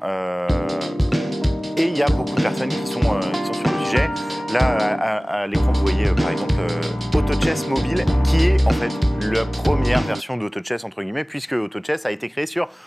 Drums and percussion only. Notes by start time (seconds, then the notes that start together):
0.50 kick, closed hi-hat
0.69 closed hi-hat
0.81 closed hi-hat
1.00 kick, closed hi-hat
1.12 cross-stick, snare
1.32 closed hi-hat
1.44 kick, closed hi-hat
1.64 closed hi-hat
1.77 closed hi-hat
1.95 closed hi-hat
2.07 kick, closed hi-hat
2.27 closed hi-hat
2.37 cross-stick, snare
2.57 closed hi-hat
2.70 snare, closed hi-hat
2.91 closed hi-hat
3.02 kick, closed hi-hat
3.22 closed hi-hat
3.34 closed hi-hat
3.53 closed hi-hat
3.65 cross-stick, snare
3.85 closed hi-hat
3.97 kick, closed hi-hat
4.16 closed hi-hat
4.30 closed hi-hat
4.48 closed hi-hat
4.60 kick, closed hi-hat
4.80 closed hi-hat
5.55 kick, closed hi-hat
5.74 closed hi-hat
5.86 closed hi-hat
6.05 kick, closed hi-hat
6.17 cross-stick, snare
6.37 closed hi-hat
6.49 kick, closed hi-hat
6.69 closed hi-hat
6.82 closed hi-hat
7.01 closed hi-hat
7.12 kick, closed hi-hat
7.32 closed hi-hat
7.42 cross-stick, snare
7.63 closed hi-hat
7.76 closed hi-hat
7.96 closed hi-hat
8.07 kick, closed hi-hat
8.27 closed hi-hat
8.39 closed hi-hat
8.58 closed hi-hat
8.70 cross-stick, snare
8.90 closed hi-hat
9.02 kick, closed hi-hat
9.21 closed hi-hat
9.35 closed hi-hat
9.53 closed hi-hat
9.65 kick, closed hi-hat
9.85 closed hi-hat
9.95 cross-stick, snare
10.15 closed hi-hat